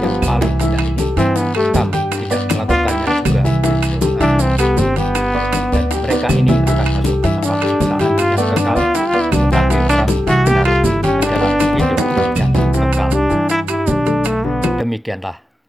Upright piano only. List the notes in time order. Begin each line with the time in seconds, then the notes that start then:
0.03 F3 F4 G4
0.41 E3 E4 E5
0.61 E3 E4 E5
0.98 G3 G4 A4
1.17 E3 E4 E5
1.55 G3 G4 A4
1.92 G3 G4 G5
2.30 B3 B4 D5
2.68 B3 B4 D5
2.88 G3 G4 G5
3.07 B3 B4 D5
3.44 E3 E4 E5
3.63 E3 E4 E5
4.01 G3 G4 A4
4.20 E3 E4 E5
4.58 G3 G4 A4
4.96 G3 G4 G5
5.34 B3 B4 D5
5.72 B3 B4 D5
5.92 G3 G4 G5
6.11 B3 B4 D5
6.49 E3 E4 E5
6.67 E3 E4 E5
7.05 G3 G4 A4
7.23 E3 E4 E5
7.62 G3 G4 A4
7.99 G3 G4 G5
8.37 B3 B4 D5
8.75 B3 B4 D5
8.94 G3 G4 G5
9.14 B3 B4 D5
9.52 E3 E4 E5
9.70 E3 E4 E5
10.07 G3 G4 A4
10.27 E3 E4 E5
10.65 G3 G4 A4
11.03 G3 G4 G5
11.41 B3 B4 D5
11.79 B3 B4 D5
11.97 G3 G4 G5
12.17 B3 B4 D5
12.55 E3 E4 E5
12.74 E3 E4
13.11 G3 G4
13.30 E3 E4
13.68 G3 G4
14.06 A3 A4
14.44 D3 D4
14.64 F3 F4